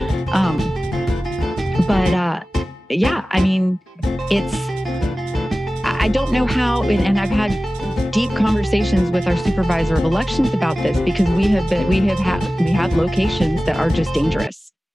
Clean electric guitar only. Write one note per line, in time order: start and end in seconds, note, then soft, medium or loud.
0.28 0.43 C5 medium
0.44 0.58 A4 medium
0.59 0.75 A4 medium
0.76 0.92 G4 medium
0.93 1.24 F4 medium
1.26 1.41 F4 medium
1.43 1.58 A4 medium
1.59 1.74 G4 medium
1.75 1.89 A4 medium
1.90 2.05 A4 medium
2.06 2.12 F4 medium
2.06 2.12 A4 medium
2.06 2.12 C5 medium
2.55 2.61 F4 medium
2.55 2.61 A4 medium
2.55 2.61 C5 medium
3.03 3.09 E4 medium
3.03 3.10 G4 medium
3.03 3.10 C5 medium
3.37 3.43 E4 medium
3.37 3.43 G4 medium
3.37 3.43 C5 medium
4.19 4.35 C5 medium
4.36 4.52 A4 medium
4.53 4.68 A4 medium
4.69 4.85 G4 medium
4.85 5.16 F4 medium
5.17 5.33 F4 medium
5.35 5.51 A4 medium
5.51 5.67 G4 medium
5.67 5.83 A4 medium
5.84 6.00 A4 medium
6.16 6.32 C5 medium
6.33 6.48 A4 medium
6.49 6.65 A4 medium
6.66 6.82 G4 medium
6.83 7.14 F4 medium
7.15 7.31 F4 medium
7.48 7.64 G4 medium
7.64 7.78 A4 medium
7.80 7.96 A4 medium
8.13 8.29 C5 medium
8.30 8.45 A4 medium
8.47 8.62 A4 medium
8.64 8.79 G4 medium
8.80 9.12 F4 medium
9.14 9.29 F4 medium
9.31 9.46 A4 medium
9.45 9.61 G4 medium
9.63 9.78 A4 medium
9.79 9.94 A4 medium
10.12 10.27 C5 medium
10.28 10.43 A4 medium
10.44 10.60 A4 medium
10.61 10.76 G4 medium
10.76 11.08 F4 medium
11.09 11.25 F4 medium
11.26 11.42 A4 medium
11.43 11.59 G4 medium
11.59 11.74 A4 medium
11.76 11.91 A4 medium
12.10 12.24 C5 medium
12.25 12.40 A4 medium
12.41 12.57 A4 medium
12.58 12.74 G4 medium
12.75 13.06 F4 medium
13.08 13.23 F4 medium
13.25 13.40 A4 medium
13.41 13.57 G4 medium
13.57 13.73 A4 medium
13.74 13.90 A4 medium
14.06 14.22 C5 medium
14.24 14.39 A4 medium
14.40 14.47 A4 medium